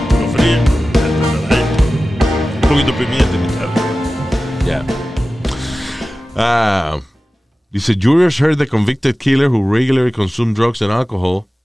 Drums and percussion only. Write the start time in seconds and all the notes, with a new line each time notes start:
0.10 kick, closed hi-hat, muted conga, low conga
0.38 snare, closed hi-hat, high conga
0.66 kick, closed hi-hat, high conga
0.80 high conga
0.95 kick, snare, closed hi-hat
1.21 closed hi-hat, muted conga
1.50 snare, closed hi-hat, high conga
1.79 kick, closed hi-hat
1.92 low conga
2.21 kick, snare, crash
2.63 kick, snare, crash
3.20 kick, snare, closed hi-hat, muted conga
3.49 closed hi-hat
3.76 snare, closed hi-hat, high conga
4.04 closed hi-hat
4.19 low conga
4.32 kick, snare, closed hi-hat, muted conga
4.60 kick, closed hi-hat, muted conga, low conga
4.88 snare, closed hi-hat, high conga
5.17 kick, closed hi-hat, high conga
5.45 kick, snare, closed hi-hat, muted conga
5.74 closed hi-hat, muted conga
6.01 snare, closed hi-hat, high conga
6.29 closed hi-hat
6.45 low conga
6.58 kick, snare, closed hi-hat, muted conga
6.86 kick, closed hi-hat, muted conga, low conga
7.14 snare, high conga
7.33 snare
7.43 high conga
7.52 floor tom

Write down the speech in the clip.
te lo fríe, ya está saladito. Un poquito de pimienta que echarle nomás. Yeah. Ah, dice, jurors heard the convicted killer who regularly consumed drugs and alcohol